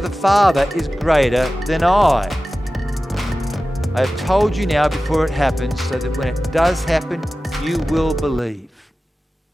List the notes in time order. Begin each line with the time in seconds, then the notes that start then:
Already playing: D3 C4 G4 B4
0.06 kick, closed hi-hat
0.28 kick, closed hi-hat
0.36 closed hi-hat
0.43 kick
0.49 closed hi-hat, high woodblock
0.55 E1, clap, closed hi-hat
0.62 closed hi-hat
0.71 closed hi-hat, high woodblock
0.79 E1 G3 F#4 A4, kick, closed hi-hat
0.93 high woodblock
1.01 E1, kick
1.14 closed hi-hat
1.23 kick, closed hi-hat
1.36 E1, closed hi-hat
1.38 closed hi-hat
1.40 closed hi-hat
1.42 clap, closed hi-hat
1.62 high woodblock
1.66 closed hi-hat
1.80 kick, closed hi-hat
1.88 E1, high woodblock
2.01 kick, closed hi-hat
2.03 closed hi-hat
2.05 closed hi-hat
2.08 closed hi-hat
2.10 closed hi-hat
2.23 closed hi-hat
2.31 B1, kick, clap
2.45 closed hi-hat, high woodblock
2.47 closed hi-hat
2.49 closed hi-hat
2.51 closed hi-hat
2.53 G1 C3 A#3 F4, kick, closed hi-hat
2.67 closed hi-hat, high woodblock
2.75 G1, kick, high woodblock
2.79 high woodblock
2.82 high woodblock
2.88 closed hi-hat, high woodblock
2.92 closed hi-hat, high woodblock
2.97 closed hi-hat
3.03 closed hi-hat
3.10 G1, kick, closed hi-hat
3.12 kick
3.14 kick
3.16 kick, clap
3.18 kick, clap
3.22 kick, clap
3.25 kick, clap
3.29 kick, closed hi-hat, high woodblock
3.32 kick
3.40 G1, closed hi-hat
3.43 closed hi-hat
3.47 closed hi-hat
3.50 closed hi-hat
3.54 kick, closed hi-hat
3.56 kick
3.58 kick
3.60 D1, kick
3.75 G2, closed hi-hat
3.84 kick, closed hi-hat
3.97 closed hi-hat
4.05 D2, kick, clap
4.09 kick
4.12 kick
4.16 kick, closed hi-hat, high woodblock
4.19 kick
4.21 kick
4.23 kick
4.25 A1 D3 C4 G4 B4, kick, closed hi-hat
4.41 kick, closed hi-hat, high woodblock
4.43 kick
4.45 kick
4.47 A1, kick
4.62 closed hi-hat
4.71 kick, closed hi-hat
4.84 A1, closed hi-hat
4.92 kick, clap
5.06 high woodblock
5.14 kick, closed hi-hat
5.28 closed hi-hat
5.36 A1, high woodblock
5.49 kick, closed hi-hat
5.57 closed hi-hat
5.71 kick, closed hi-hat
5.79 E2, clap
5.93 kick, closed hi-hat, high woodblock
6.01 A1, closed hi-hat
6.14 closed hi-hat, high woodblock
6.23 A1, kick, high woodblock
6.36 closed hi-hat
6.44 kick, closed hi-hat
6.58 A1, closed hi-hat
6.66 kick, clap
6.80 closed hi-hat
6.88 A1, closed hi-hat, high woodblock
7.01 closed hi-hat
7.23 kick, closed hi-hat
7.31 closed hi-hat
7.45 kick, closed hi-hat, high woodblock
7.47 closed hi-hat
7.49 closed hi-hat
7.51 E1, clap, closed hi-hat
7.53 closed hi-hat
7.60 closed hi-hat
7.63 closed hi-hat
7.67 closed hi-hat, high woodblock
7.69 closed hi-hat
7.71 closed hi-hat
7.73 closed hi-hat
7.75 E1 G3 F#4 A4, kick, closed hi-hat
7.79 kick
7.82 kick
7.88 kick, closed hi-hat, high woodblock
7.94 E1, kick
7.97 kick
8.10 closed hi-hat
8.18 kick, closed hi-hat
8.32 E1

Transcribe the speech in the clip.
the Father is greater than I. I have told you now before it happens, so that when it does happen, you will believe.